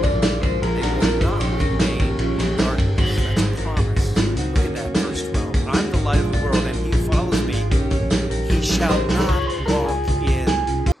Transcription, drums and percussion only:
0.03 kick, ride, tambourine
0.22 snare, ride, tambourine
0.43 kick, ride, tambourine
0.63 ride
0.81 snare, ride, tambourine
1.00 snare, ride, tambourine
1.21 kick, ride, tambourine
1.40 ride, tambourine
1.60 kick, ride, tambourine
1.79 snare, ride, tambourine
2.00 kick, ride, tambourine
2.19 ride
2.39 snare, ride, tambourine
2.58 snare, ride, tambourine
2.78 kick, ride, tambourine
2.98 kick, crash, tambourine
3.18 kick, closed hi-hat, tambourine
3.37 snare, closed hi-hat, tambourine
3.57 closed hi-hat, tambourine
3.77 kick, closed hi-hat, tambourine
3.96 kick, closed hi-hat, tambourine
4.16 snare, closed hi-hat, tambourine
4.36 closed hi-hat, tambourine
4.55 kick, closed hi-hat, tambourine
4.75 closed hi-hat, tambourine
4.95 snare, closed hi-hat, tambourine
5.15 closed hi-hat, tambourine
5.34 kick, closed hi-hat
5.54 kick, closed hi-hat, tambourine
5.73 snare, closed hi-hat, tambourine
5.94 kick, closed hi-hat, tambourine
6.13 kick, closed hi-hat, tambourine
6.32 kick, closed hi-hat, tambourine
6.52 snare, closed hi-hat, tambourine
6.73 closed hi-hat, tambourine
6.92 kick, closed hi-hat, tambourine
7.12 kick, snare, closed hi-hat, tambourine
7.31 snare, closed hi-hat, tambourine
7.52 closed hi-hat
7.71 kick, closed hi-hat, tambourine
7.90 kick, closed hi-hat, tambourine
8.10 snare, closed hi-hat, tambourine
8.31 closed hi-hat, tambourine
8.50 kick, snare, tambourine
8.69 snare, tambourine
8.80 snare
8.89 snare, tambourine
9.09 snare, tambourine
9.19 snare
9.29 kick, crash
9.49 closed hi-hat
9.68 snare, closed hi-hat
9.88 closed hi-hat
10.08 kick, closed hi-hat
10.27 kick, closed hi-hat
10.47 snare, closed hi-hat
10.67 closed hi-hat
10.86 kick, closed hi-hat

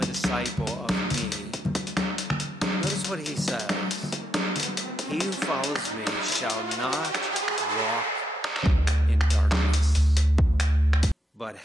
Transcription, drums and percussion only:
0.02 kick, closed hi-hat
0.14 closed hi-hat
0.24 finger snap, snare, closed hi-hat, high conga
0.46 closed hi-hat
0.57 high conga, low conga
0.67 kick, closed hi-hat
0.89 snare, closed hi-hat, high conga
1.10 closed hi-hat, low conga
1.14 closed hi-hat
1.18 closed hi-hat
1.22 high conga
1.32 closed hi-hat
1.53 kick, closed hi-hat
1.65 high conga, low conga
1.75 kick, closed hi-hat
1.87 closed hi-hat
1.97 finger snap, snare, closed hi-hat, high conga
2.18 closed hi-hat
2.30 finger snap, high conga, low conga
2.40 closed hi-hat
2.61 snare, closed hi-hat, high conga
2.83 closed hi-hat, low conga
2.87 closed hi-hat
2.90 closed hi-hat
2.95 high conga
3.04 closed hi-hat
3.26 closed hi-hat
3.37 high conga, low conga
3.48 kick, closed hi-hat
3.59 closed hi-hat
3.69 finger snap, snare, closed hi-hat, high conga
3.91 closed hi-hat
4.03 high conga, low conga
4.12 kick, closed hi-hat
4.34 snare, closed hi-hat, high conga
4.56 closed hi-hat, low conga
4.60 closed hi-hat
4.63 closed hi-hat
4.68 high conga
4.77 closed hi-hat
4.99 kick, closed hi-hat
5.11 high conga, low conga
5.20 kick, closed hi-hat
5.32 closed hi-hat
5.42 finger snap, snare, closed hi-hat, high conga
5.64 closed hi-hat
5.75 finger snap, high conga, low conga
5.85 closed hi-hat
6.07 snare, closed hi-hat, high conga
6.28 closed hi-hat, low conga
6.32 closed hi-hat
6.35 closed hi-hat
6.40 high conga
6.50 closed hi-hat
6.71 closed hi-hat
6.83 high conga, low conga
6.93 kick, closed hi-hat
7.05 closed hi-hat
7.14 finger snap, snare, closed hi-hat, high conga
7.36 closed hi-hat
7.48 finger snap, high conga, low conga
7.58 kick, closed hi-hat
8.44 snare
8.56 snare
8.66 kick
8.87 finger snap, closed hi-hat
9.21 finger snap
9.30 closed hi-hat
9.52 snare, clap
9.74 closed hi-hat
9.95 closed hi-hat
10.17 closed hi-hat
10.38 kick
10.60 finger snap, closed hi-hat
10.93 finger snap
11.03 kick, closed hi-hat

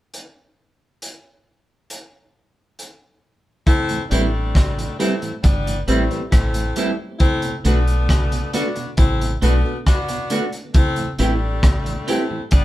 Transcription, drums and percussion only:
0.14 closed hi-hat
1.02 closed hi-hat
1.90 closed hi-hat
2.79 closed hi-hat
3.67 kick, closed hi-hat
3.89 closed hi-hat
4.11 closed hi-hat
4.55 kick, cross-stick, closed hi-hat
4.79 closed hi-hat
5.00 closed hi-hat
5.22 closed hi-hat
5.44 kick, closed hi-hat
5.67 closed hi-hat
5.88 closed hi-hat
6.11 closed hi-hat
6.32 kick, cross-stick, closed hi-hat
6.54 closed hi-hat
6.76 closed hi-hat
7.20 kick, closed hi-hat
7.42 closed hi-hat
7.65 closed hi-hat
7.87 closed hi-hat
8.09 kick, cross-stick, closed hi-hat
8.32 closed hi-hat
8.53 closed hi-hat
8.76 closed hi-hat
8.97 kick, closed hi-hat
9.21 closed hi-hat
9.42 closed hi-hat
9.86 kick, cross-stick, closed hi-hat
10.08 closed hi-hat
10.30 closed hi-hat
10.52 closed hi-hat
10.74 kick, closed hi-hat
10.96 closed hi-hat
11.19 closed hi-hat
11.63 kick, cross-stick, closed hi-hat
11.86 closed hi-hat
12.08 closed hi-hat
12.51 kick, closed hi-hat

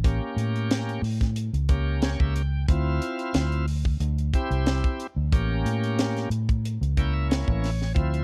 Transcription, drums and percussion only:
0.04 kick, closed hi-hat
0.38 closed hi-hat
0.56 closed hi-hat
0.71 snare, closed hi-hat
0.89 closed hi-hat
1.04 open hi-hat
1.21 kick, snare, closed hi-hat
1.36 closed hi-hat
1.54 closed hi-hat
1.69 kick, closed hi-hat
2.02 snare, closed hi-hat
2.20 kick
2.36 closed hi-hat
2.69 kick, closed hi-hat
3.02 closed hi-hat
3.19 closed hi-hat
3.34 snare, closed hi-hat
3.52 closed hi-hat
3.68 open hi-hat
3.85 kick
4.00 closed hi-hat
4.18 closed hi-hat
4.34 kick, closed hi-hat
4.51 closed hi-hat
4.66 snare, closed hi-hat
4.84 kick, closed hi-hat
5.00 closed hi-hat
5.32 kick, closed hi-hat
5.66 closed hi-hat
5.84 closed hi-hat
5.99 snare, closed hi-hat
6.17 snare, closed hi-hat
6.31 closed hi-hat
6.49 kick, closed hi-hat
6.65 closed hi-hat
6.83 closed hi-hat
6.97 kick, closed hi-hat
7.31 snare, closed hi-hat
7.48 kick
7.64 snare, open hi-hat
7.82 snare
7.96 kick, closed hi-hat
8.14 closed hi-hat

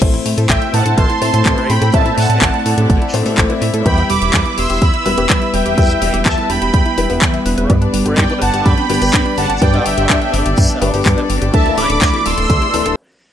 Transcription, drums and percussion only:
0.02 kick, closed hi-hat, crash
0.14 closed hi-hat
0.26 open hi-hat
0.38 closed hi-hat
0.50 kick, clap, closed hi-hat
0.62 closed hi-hat
0.74 open hi-hat
0.86 closed hi-hat
0.98 kick, closed hi-hat
1.10 closed hi-hat
1.22 open hi-hat
1.34 closed hi-hat
1.46 kick, clap, closed hi-hat
1.58 closed hi-hat
1.70 open hi-hat
1.82 closed hi-hat
1.94 kick, closed hi-hat
2.06 closed hi-hat
2.18 open hi-hat
2.30 closed hi-hat
2.42 kick, clap, closed hi-hat
2.54 closed hi-hat
2.66 open hi-hat
2.78 closed hi-hat
2.90 kick, closed hi-hat
3.02 closed hi-hat
3.14 open hi-hat
3.26 open hi-hat
3.38 kick, clap, closed hi-hat
3.50 closed hi-hat
3.62 open hi-hat
3.74 closed hi-hat
3.86 kick, closed hi-hat
3.98 closed hi-hat
4.10 open hi-hat
4.22 closed hi-hat
4.34 kick, clap, closed hi-hat
4.46 closed hi-hat
4.58 open hi-hat
4.70 closed hi-hat
4.82 kick, closed hi-hat
4.94 closed hi-hat
5.06 open hi-hat
5.18 closed hi-hat
5.30 kick, clap, closed hi-hat
5.42 closed hi-hat
5.54 open hi-hat
5.66 closed hi-hat
5.78 kick, closed hi-hat
5.90 closed hi-hat
6.02 open hi-hat
6.14 closed hi-hat
6.26 kick, clap, closed hi-hat
6.38 closed hi-hat
6.50 open hi-hat
6.62 closed hi-hat
6.74 kick, closed hi-hat
6.86 closed hi-hat
6.98 open hi-hat
7.10 open hi-hat
7.22 kick, clap, closed hi-hat
7.34 closed hi-hat
7.46 open hi-hat
7.58 closed hi-hat
7.70 kick, closed hi-hat
7.82 closed hi-hat
7.94 open hi-hat
8.06 closed hi-hat
8.18 kick, clap, closed hi-hat
8.30 closed hi-hat
8.42 open hi-hat
8.54 closed hi-hat
8.66 kick, closed hi-hat
8.78 closed hi-hat
8.90 open hi-hat
9.02 closed hi-hat
9.14 kick, clap, closed hi-hat
9.26 closed hi-hat
9.38 open hi-hat
9.50 closed hi-hat
9.62 kick, closed hi-hat
9.74 closed hi-hat
9.86 open hi-hat
9.98 closed hi-hat
10.10 kick, clap, closed hi-hat
10.22 closed hi-hat
10.34 open hi-hat
10.46 closed hi-hat
10.58 kick, closed hi-hat
10.70 closed hi-hat
10.82 open hi-hat
10.94 open hi-hat
11.06 kick, clap, closed hi-hat
11.18 closed hi-hat
11.30 open hi-hat
11.42 closed hi-hat
11.54 kick, closed hi-hat
11.66 closed hi-hat
11.78 open hi-hat
11.90 closed hi-hat
12.02 kick, clap, closed hi-hat
12.14 closed hi-hat
12.26 open hi-hat
12.38 closed hi-hat
12.50 kick, closed hi-hat
12.62 closed hi-hat
12.74 open hi-hat
12.86 closed hi-hat

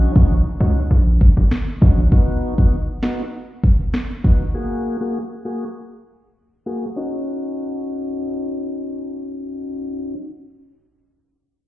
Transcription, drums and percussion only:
0.16 kick
1.21 kick
1.51 snare
1.82 kick
2.12 kick
2.58 kick
3.03 snare
3.64 kick
3.94 snare
4.24 kick

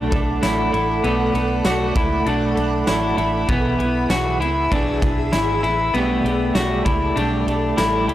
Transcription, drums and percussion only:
0.12 kick, ride
0.43 snare, ride, tambourine
0.74 ride
1.04 ride
1.35 ride
1.65 snare, ride, tambourine
1.96 kick, ride
2.26 ride
2.57 ride
2.87 snare, ride, tambourine
3.18 ride
3.49 kick, ride
3.80 ride
4.10 snare, ride, tambourine
4.42 ride
4.72 kick, ride
5.02 kick, ride
5.33 snare, ride, tambourine
5.64 ride
5.94 ride
6.26 ride
6.55 snare, ride, tambourine
6.86 kick, ride
7.17 ride
7.48 ride
7.78 snare, ride, tambourine
8.09 ride

